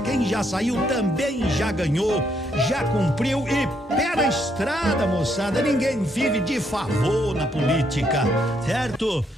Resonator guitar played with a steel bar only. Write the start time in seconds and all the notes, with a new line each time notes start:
Already playing: D#4 C5
0.76 G4 D#5
1.43 D#4 C5
2.09 G4 D#5
2.53 G#4 F5
3.91 A#4 G5
4.17 D5 G#5
4.86 F4 D5
5.38 C5
5.56 D#4 C5
6.21 A4 D#5
6.91 D#4 C5
7.35 G4 D#5
7.59 A4 E5
7.76 F5
8.03 G4 D#5
8.25 F4 C#5